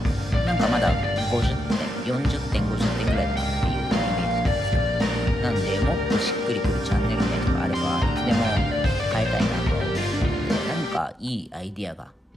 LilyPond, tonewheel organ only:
\new Staff \with { instrumentName = "Tonewheel organ" } { \time 4/4 \key g \minor \tempo 4 = 109 <bes d' g' bes'>1~ | <bes d' g' bes'>1 | <d' g' bes'>1~ | <d' g' bes'>1 |
\tuplet 3/2 { <aes' b' ees''>8 <g' bes' d''>4~ } <g' bes' d''>2. | }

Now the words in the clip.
なんかまだ50点、40点、50点ぐらいだなっていうイメージなんですよ。なんで、もっとしっくりくるチャンネル名とかあれば、いつでも変えたいなとは思ってるので、なんかいいアイディアが